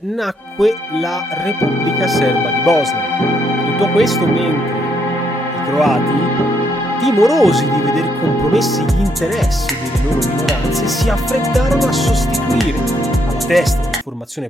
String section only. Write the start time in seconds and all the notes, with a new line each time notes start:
0.39 F3 C4 G5
4.64 G#4
8.89 F2 D#3 A#3 F4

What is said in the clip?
nacque la Repubblica Serba di Bosnia. Tutto questo mentre i croati, timorosi di vedere compromessi gli interessi delle loro minoranze, si affrettarono a sostituire alla testa della formazione